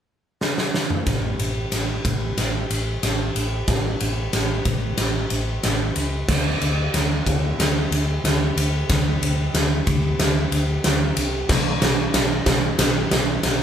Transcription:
0.41 snare
0.58 snare
0.74 snare
0.90 mid tom
1.06 A1, kick, snare, ride
1.39 A1, ride
1.72 A1, snare, ride
2.05 A1, kick, ride
2.37 A1, snare, ride
2.70 A1, ride
3.03 A1, snare, ride
3.35 A1, ride
3.68 A1, kick, snare, ride
4.00 A1, ride
4.33 A1, snare, ride
4.65 A1, kick, ride
4.98 A1, snare, ride
5.30 A1, ride
5.63 A1, snare, ride
5.96 C#2, ride
6.28 D2, kick, snare, crash
6.61 D2, ride
6.94 D2, snare, ride
7.26 D2, kick, ride
7.58 D2, snare, ride
7.91 D2, ride
8.24 D2, snare, ride
8.56 D2, ride
8.89 D2, kick, snare, ride
9.22 D2, ride
9.54 D2, snare, ride
9.87 D2, kick, ride
10.19 D2, snare, ride
10.52 D2, ride
10.84 D2, snare, ride
11.17 C2, ride
11.49 B1, kick, snare, crash
11.82 B1, snare, ride
12.14 B1, snare, ride
12.46 B1, kick, snare, ride
12.79 B1, snare, ride
13.11 B1, snare, ride
13.43 B1, snare, ride

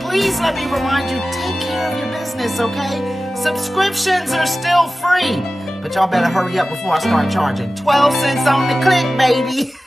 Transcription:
Already playing: C3 E5
0.00 C4 E4
0.11 A#3 G4
0.22 C4 E4
0.34 A#3 G4
0.44 C4 E4
0.55 F2 C4 F4 A5
0.78 G5
1.00 C4 F4 A5
1.23 B5
1.45 F#2 C4 D#4 A5
1.69 F#5
1.91 A2 D5
2.15 D#5
2.38 G2 C4 E4 A5
2.85 C4 B4 G5
3.10 C5
3.33 G2 B3 B4
3.57 A4
3.81 G4
4.05 G4
4.28 C3 C4 E4 G5
4.52 A5
4.75 G5
4.98 F5
5.21 G2 C4 E4 E5
5.44 E5
5.67 D5
5.89 C5
6.11 C3 A#3 G4 E5
7.01 G2 A#3 G4
7.90 C3 C4 E4 G5
8.14 A5
8.36 C4 E4 G5
8.57 F#5
8.80 C4 E4 E5
9.03 D5
9.27 C4 E4 C5
9.50 E5

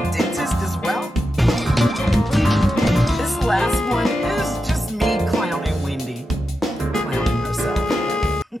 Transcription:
Already playing: D3 F3 G#3 D4
0.04 F2, closed hi-hat
0.19 G#3 D4 F4 C5, snare, high conga
0.37 D3 F3 G#3 B3, muted fingered electric bass stroke, closed hi-hat
0.44 C4
0.51 F2, kick, open hi-hat
0.71 closed hi-hat
0.83 G#3 D4 F4 C5, closed hi-hat
1.02 closed hi-hat
1.16 C#2, kick, closed hi-hat, muted conga, low conga
1.34 closed hi-hat
1.48 snare, high conga
1.65 D2 D3 F3 G#3 C4, closed hi-hat
1.80 D3 F3 G#3 C4 D4, snare, closed hi-hat, high conga
1.98 A1 G#3 C#4 D4 F4 C5, closed hi-hat
2.13 A#1 A#3, kick, closed hi-hat, muted conga
2.30 D4, closed hi-hat
2.45 D3 F3 G#3 C4, closed hi-hat
2.63 C#4, kick, closed hi-hat
2.76 G#3 D4 F4 C5, snare, high conga
2.95 D3 F3 G#3 C4, closed hi-hat
3.08 D2 E4, kick, open hi-hat
3.28 F4, closed hi-hat
3.41 A#1, kick, closed hi-hat
3.58 G#3 D4 F4 G#4 C5, closed hi-hat
3.73 kick, closed hi-hat, muted conga
3.90 A#1 G#3 D4 E4 F4 C5, closed hi-hat
4.05 G#3 D4 F4 C5, snare, high conga
4.23 G#1 D3 F3 G#3 C4, closed hi-hat
4.37 G#1 D3 F3 G#3 C4, snare, closed hi-hat, high conga
4.55 A1, closed hi-hat
4.69 A#1, kick, closed hi-hat, muted conga
4.88 closed hi-hat
5.01 D3 F3 G#3 A#3 D4 F4 C5, kick, closed hi-hat, muted conga
5.19 F2, closed hi-hat
5.33 G#3 D4 F4 C5, snare, high conga
5.52 D3 F3 G#3 C4, muted fingered electric bass stroke, closed hi-hat
5.66 F2, kick, open hi-hat
5.85 closed hi-hat
6.00 closed hi-hat
6.16 closed hi-hat
6.30 C#2, kick, closed hi-hat, muted conga, low conga
6.48 closed hi-hat
6.62 snare, high conga
6.79 D2 D3 F3 G#3 C4, closed hi-hat
6.93 D3 F3 G#3 A#3 G#4, snare, closed hi-hat, high conga
7.12 A1 G#3 D4 F4 G#4 C5, closed hi-hat
7.26 A#1, kick, closed hi-hat, muted conga
7.45 closed hi-hat
7.58 D3 F3 G#3 D4 G#4, closed hi-hat
7.76 kick, closed hi-hat
7.89 G#3 D4 F4 C5, snare, high conga
8.08 D3 F3 G#3 A#3, closed hi-hat
8.23 D2, kick, open hi-hat

